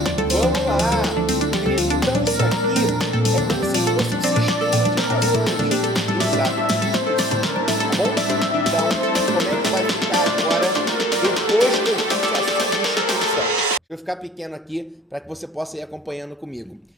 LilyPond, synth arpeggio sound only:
\new Staff \with { instrumentName = "Synth arpeggio sound" } { \time 4/4 \key a \phrygian \tempo 4 = 122 d''16 a'16 r16 d'16 c'16 d'16 d''16 a'16 r16 d'16 c'16 d'16 d''16 a'16 r16 d'16 | c'16 d'16 d''16 a'16 r16 d'16 c'16 d'16 d''16 a'16 r16 d'16 c'16 d'16 d''16 a'16 | r16 d'16 c'16 d'16 d''16 a'16 r16 d'16 c'16 d'16 a'16 e'16 c'16 d'16 d'16 a'16 | r16 a'16 d''16 d'16 c'16 d'16 r16 a'16 r16 a'16 d''16 d'16 c'16 d'16 r16 a'16 |
r16 a'16 d''16 d'16 c'16 d'16 r16 a'16 r16 a'16 d''16 d'16 c'16 d'16 r16 a'16 | r16 a'16 d''16 d'16 r16 a'16 d''16 d'16 r16 a'16 d''16 d'16 r16 a'16 d''16 d'16 | r16 a'16 r16 a'16 r16 a'16 r16 a'16 r16 a'16 r16 a'16 r4 | }